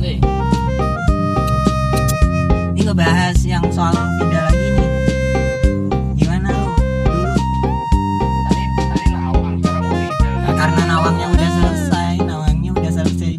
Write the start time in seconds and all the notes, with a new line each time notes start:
Already playing: C2
0.23 D#3 A#3 C4 G4, kick
0.41 A#4
0.51 snare, closed hi-hat
0.68 C5
0.79 D#3 A#3 C4 G4 D#5
0.97 F5
1.07 G2 D#5, kick, closed hi-hat
1.36 C2 D#3 A#3 C4 G4
1.65 snare, closed hi-hat
1.93 D#3 A#3 C4 G4
2.22 F2, kick, closed hi-hat
2.50 D#3 G#3 C4 G#4, kick
2.79 snare, closed hi-hat
3.07 D#3 G#3 C4 G#4
3.35 C2, kick, closed hi-hat
3.63 F2 D#3 G#3 C4 G#4
3.92 A#4 D5 F5, snare, closed hi-hat
4.21 D#3 G#3 C4 G#4 D#5
4.49 C2 C5, kick, closed hi-hat
4.78 D#3 A#3 C4 G4 C5, kick
5.06 snare, closed hi-hat
5.35 D#3 A#3 C4 G4
5.63 G2, kick, closed hi-hat
5.92 C2 D#3 A#3 C4 G4
6.20 snare, closed hi-hat
6.49 D#3 A#3 C4 G4
6.67 A#4
6.77 C2 C5, kick, closed hi-hat
7.06 D#3 A#3 C4 G4 D#5, kick
7.25 F5
7.35 A#5, snare, closed hi-hat
7.53 snare
7.63 D#3 A#3 C4 G4 A#5
7.92 G2, kick, closed hi-hat
8.21 C2 D#3 A#3 C4 G4
8.50 snare, closed hi-hat
8.78 D#3 A#3 C4 G4, snare
8.95 snare
9.06 F2, kick, closed hi-hat
9.34 D#3 G#3 C4 G#4, kick
9.63 D#5, snare, closed hi-hat
9.81 A#4
9.91 D#3 G#3 C4 F4 G#4
10.10 D#5
10.20 C2 A#4, kick, closed hi-hat
10.38 F4
10.48 F2 D#3 G#3 C4 G#4 D#5
10.67 A#4
10.77 F4, snare, closed hi-hat
10.96 D#5
11.05 D#3 G#3 C4 G#4
11.09 A#4
11.26 F4
11.33 F2, kick, closed hi-hat
11.37 F4
11.62 D#3 G#3 C4 G#4, kick
11.91 snare, closed hi-hat
12.09 snare
12.20 D#3 G#3 C4 G#4
12.48 C2, kick, closed hi-hat
12.76 F2 D#3 G#3 C4 G#4
13.05 snare, closed hi-hat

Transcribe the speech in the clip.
deh. Ini ngebahas yang soal Mufida lagi nih. Gimana lu? Dulu. Tadi tadi nawang, sekarang. Lu Nah, karena nawangnya udah selesai, nawangnya udah selesai,